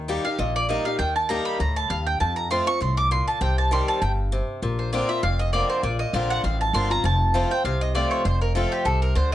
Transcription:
Already playing: D#2 D#3
0.08 G3 A#3 D#4 G4
0.24 D#4 G4 F5
0.38 A#1 A#2 D#5
0.56 D5
0.69 G3 A#3 D#4 G4 D#5
0.85 D#4 G4 F5
0.99 D#2 D#3 G5
1.16 A5
1.29 G3 A#3 D#4 G4 A#5
1.45 B5
1.59 D2 A2 A#5
1.76 A5
1.90 D#2 G2 F5
2.07 G5
2.20 F2 A5
2.36 A#5
2.51 F3 A3 C4 F4 C6
2.67 C4 F4 C#6
2.81 C2 A2 C6
2.97 D6
3.11 A#2 C6
3.28 A5
3.41 C2 C3 G5
3.58 A5
3.71 D#3 G3 C4 G4 C6
3.88 A5
4.01 G1 G2 G5
4.32 C3
4.62 A#1 A#2
4.79 C5
4.93 D3 A#3 C4 F4 D5
5.09 C4 F4 E5
5.23 F1 F2 F5
5.39 D#5
5.53 D3 A#3 C4 F4 D5
5.70 C5
5.83 A#1 A#2 D5
5.99 D#5
6.13 A#1 D3 A#3 C4 F4 F5
6.30 F#5
6.43 A1 F2 F5
6.61 A5
6.73 G1 D3 A#3 C4 F4 C6
6.90 C4 F4 A#5
7.04 F1 F2 A5
7.34 F3 A3 C4 F4
7.51 C4 F4 G5
7.64 C2 C3 F5
7.81 D#5
7.95 F3 A3 C4 F4 D5
8.11 C#5
8.25 F1 F2 C5
8.41 A#4
8.55 F3 A3 C4 F4 A4
8.72 G4
8.85 C2 C3 A4
9.02 A#4
9.15 D2 D3 C5

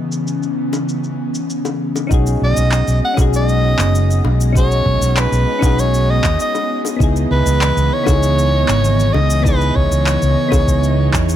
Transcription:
Already playing: C#3 E3 B3 C#4 D#4 E4 G#4
0.12 shaker
0.27 shaker
0.43 shaker
0.73 high bongo, shaker
0.89 shaker
1.04 shaker
1.35 shaker
1.50 shaker
1.65 high bongo, shaker
1.96 high bongo, shaker
2.07 B1 C#4 D#4, kick
2.11 G#3 B3 F#4 G#4 D#5, shaker
2.27 shaker
2.42 B1 D#5
2.57 B1, shaker
2.72 clap, shaker
2.88 B1, shaker
3.05 F#5
3.14 B1 C#4 D#4, kick, high bongo
3.18 F#4 G#4, shaker
3.34 D#5, shaker
3.49 shaker
3.79 F#1, clap, shaker
3.95 shaker
4.11 shaker
4.24 B1, high bongo
4.41 shaker
4.53 C#4 D#4, kick, shaker
4.57 F#4 G#4 C#5
4.71 shaker
4.86 B1, kick
5.01 B1, shaker
5.17 B4, clap, shaker
5.32 B1, shaker
5.59 B1 C#4 D#4, kick, high bongo
5.63 F#4 G#4, shaker
5.79 C#5, shaker
5.94 shaker
6.11 D#5
6.24 D#2, kick, clap, shaker
6.40 D#5, shaker
6.55 high bongo, shaker
6.85 high bongo, shaker
6.97 C#2 B3 D#4, kick
7.01 C#3 E3 E4 G#4, shaker
7.16 shaker
7.31 C#2 B4
7.46 C#2, shaker
7.61 clap, shaker
7.77 C#2, shaker
7.94 C#5
8.04 C#2 B3 D#4, kick, high bongo
8.08 E4 G#4, shaker
8.23 shaker
8.39 shaker
8.68 G#1, clap, shaker
8.84 shaker
9.00 shaker
9.13 C#2 D#5, high bongo
9.30 shaker
9.42 B3 D#4 B4, kick
9.46 E4 G#4, shaker
9.61 shaker
9.76 C#2 C#5, kick
9.91 C#2, shaker
10.06 clap, shaker
10.22 C#2, shaker
10.49 C#2 B3 D#4, kick, high bongo
10.53 E4 G#4, shaker
10.67 kick, shaker
10.84 shaker
11.13 E2, kick, clap, shaker
11.29 shaker

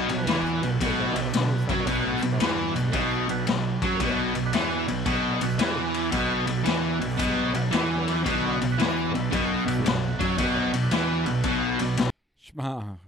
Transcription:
Already playing: D4 F#4 B4
0.09 B1 B2, ride
0.17 D4 F#4 B4
0.26 E2 E3, snare, ride
0.61 B1 B2, ride
0.80 B1 B2, kick, ride
1.13 B1 D4 F#4 B4, ride
1.17 B2
1.33 B1 B2, snare, ride
1.69 F#2 F#3, kick, ride
1.85 B1 B2 D4 F#4 B4, kick, ride
2.21 B1 B2, ride
2.32 D4 F#4 B4
2.40 E2 E3, snare, ride
2.76 B1 B2, ride
2.93 B1 B2, kick, ride
3.28 B1 B2 D4 F#4 B4, ride
3.47 B1 B2, snare, ride
3.82 F#2 F#3, kick, ride
3.99 B1 B2 D4 F#4 C#5, kick, ride
4.35 B1 B2, ride
4.46 D4 F#4 B4
4.53 E2 E3, snare, ride
4.88 B1 B2, ride
5.06 B1 B2, kick, ride
5.41 B1 B2 D4 F#4 B4, ride
5.59 E2 E3, snare, ride
5.94 ride
6.11 B1 B2 D4 F#4 B4, kick, ride
6.47 B1 B2, ride
6.57 D4 F#4 B4
6.64 E2 E3, snare, ride
7.00 B1 B2, ride
7.18 B1 B2, kick, ride
7.54 B1 B2 D4 F#4 B4, ride
7.71 E2 E3, snare, ride
8.08 ride
8.24 B1 B2 D4 F#4 B4, kick, ride
8.60 B1 B2, ride
8.72 D4 F#4 B4
8.78 E2 E3, snare, ride
9.14 B1 B2, ride
9.31 B1 B2, kick, ride
9.66 B1 B2 D4 F#4 B4, ride
9.85 B1 B2, snare, ride
10.19 F#2 F#3, kick, ride
10.38 B1 B2 D4 F#4 B4, kick, ride
10.73 B1 B2, ride
10.83 D4 F#4 B4
10.91 E2 E3, snare, ride
11.26 B1 B2, ride
11.44 B1 B2, kick, ride
11.78 B1 B2 D4 F#4 B4, ride
11.97 B1 B2, snare, ride

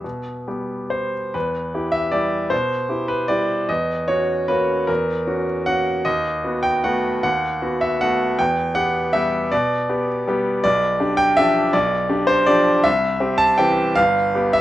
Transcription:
Already playing: E5 E6
0.04 B2
0.48 G3 B3 G4
0.90 C5
1.34 E2 B4
1.74 E4 G4
1.92 E5
2.11 G3 E4 G4 D5
2.50 B2 C5
2.89 E4 G4
3.08 B4
3.28 G3 E4 G4 D5
3.69 E2 D#5
4.08 C#4 F#4 C#5
4.48 A#3 C#4 F#4 B4
4.87 E2 A#4
5.27 C#4 F#4
5.66 A#3 C#4 F#4 F#5
6.05 D#2 D#5
6.44 B3 F#4
6.63 G5
6.84 A3 B3 F#4 F#5
7.23 D#2 F#5
7.62 B3 F#4
7.81 E5
8.01 A3 B3 F#4 F#5
8.38 E2 G5
8.75 B3 G4 F#5
9.13 G3 B3 G4 E5
9.51 B2 D5
9.89 B3 G4
10.27 G3 B3 G4
10.63 B1 D5
11.00 D4 G4
11.17 G5
11.37 F3 D4 G4 E5
11.73 B1 D5
12.09 D4 G4
12.27 C5
12.46 F3 D4 G4 D5
12.84 C2 E5
13.20 C4 G4
13.38 A5
13.58 E3 C4 G4 G5
13.95 G1 F5
14.35 B3 G4
14.53 E5

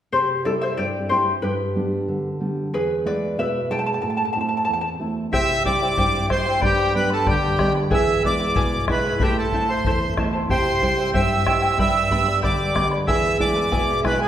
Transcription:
0.12 C3 G4 C5
0.45 G3 C4 E4 A4 D5
0.61 C5 E5
0.78 G2 G4 D5
1.09 G3 C4 E4 G4 C5
1.42 G2 G4 B4
1.75 G3 B3 D4
2.08 D3
2.40 G3 B3 D4
2.74 E2 G#4 B4
3.05 G#3 B3 E4 B4 D5
3.38 B2 B4 E5
3.70 G#3 B3 E4 G5 A5
3.79 A5
3.86 A5
3.94 A5
4.02 A2 A5
4.10 A5
4.17 A5
4.25 A5
4.33 A3 C4 A5
4.37 E4 A5
4.49 A5
4.57 A5
4.65 E2 A5
4.73 A5
4.81 A5
4.99 A3 C4 E4
5.32 C3 E4 G4 C5 E5 G5, bombo low
5.65 G3 C4 E4 C5 D5 E5 G5, bombo low
5.81 E4 C5 G5
5.97 G2 E4 G4 C5 E5 G5, bombo low
6.29 G3 C4 E4 C5 E5 G5, bombo rim, bombo low
6.45 E4 C5 G5
6.61 G2 G4 B4 D5 G5 B5, bombo low
6.93 G3 B3 D4 B4 D5 G5 B5
7.10 A4 B4 D5 B5
7.26 D3 G4 B4 D5 G5 B5, bombo low
7.59 G3 B3 D4 B4 D5 G5 B5, bombo rim, bombo low
7.75 B4 D5 B5
7.91 E2 E4 G#4 B4 E5 G#5, bombo low
8.23 G#3 B3 E4 B4 D5 E5 G#5, bombo low
8.40 E4 B4 G#5
8.56 B2 E4 G#4 B4 E5 G#5, bombo low
8.88 G#3 B3 E4 B4 E5 G#5, bombo rim, bombo low
9.05 E4 B4 G#5
9.20 A2 E4 G4 A4 C5 E5 A5, bombo low
9.38 A4
9.52 A3 C4 E4 C5 E5 A5, bombo low
9.69 E4 C5 A5
9.85 E2 E4 A4 C5 E5 A5, bombo low
10.17 A3 C4 E4 C5 E5 A5, bombo rim, bombo low
10.33 E4 C5 A5
10.49 C3 E4 G4 C5 E5 G5, bombo low
10.82 G3 C4 E4 C5 E5 G5, bombo low
10.98 E4 C5 G5
11.13 G2 E4 G4 C5 E5 G5, bombo low
11.46 G3 C4 E4 C5 E5 G5, bombo rim, bombo low
11.62 E4 C5 G5
11.79 G2 G4 B4 D5 E5 G5 B5, bombo low
12.10 G3 B3 D4 B4 D5 G5 B5, bombo low
12.26 B4 D5 B5
12.42 D3 G4 B4 D5 G5 B5, bombo low
12.74 G3 B3 D4 B4 D5 G5 B5, bombo rim, bombo low
12.91 B4 D5 B5
13.07 E2 E4 G#4 B4 E5 G#5, bombo low
13.39 G#3 B3 E4 B4 D5 E5 G#5, bombo low
13.55 E4 B4 G#5
13.71 B2 E4 G#4 B4 E5 G#5, bombo low
14.03 G#3 B3 E4 B4 E5 G#5, bombo rim, bombo low
14.19 E4 G#4 B4 G#5

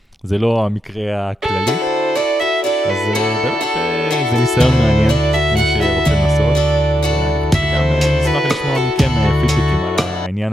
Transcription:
1.43 A4
1.67 D3 D4 E4 F#4 A4
1.81 C5
2.15 D4 E4 F#4 A4 D5
2.39 E4 F#4 A4 E5
2.64 D4 E4 F#4 A4 D5
2.90 B4
3.13 D3 D4 E4 F#4 A4
3.61 D4 E4 F#4 A4
4.11 D4 E4 F#4 A4
4.34 E4 A4
4.38 F#4
4.60 D2 D3 D4 E4 F#4 A4
4.72 C5
5.09 D4 E4 F#4 A4 D5
5.33 E4 F#4 A4 E5
5.57 D4 E4 F#4 A4 F#5
5.81 E4 F#4 A4 E5
6.05 D2 D3 D4 E4 F#4 A4 D5
6.55 D4 E4 F#4 A4
7.03 D4 E4 F#4 A4
7.52 D2 D3 D4 E4 F#4 A4 E5, kick, closed hi-hat
7.77 C5
8.01 D4 E4 F#4 A4, closed hi-hat
8.25 E4 F#4 A4 B4
8.50 D4 E4 F#4 A4, cross-stick, closed hi-hat
8.75 E4 F#4 A4
8.98 D2 D3 D4 E4 F#4 A4, kick, closed hi-hat
9.25 F#4
9.48 D4 E4 F#4 A4, closed hi-hat
9.98 D4 E4 F#4 A4, cross-stick, closed hi-hat

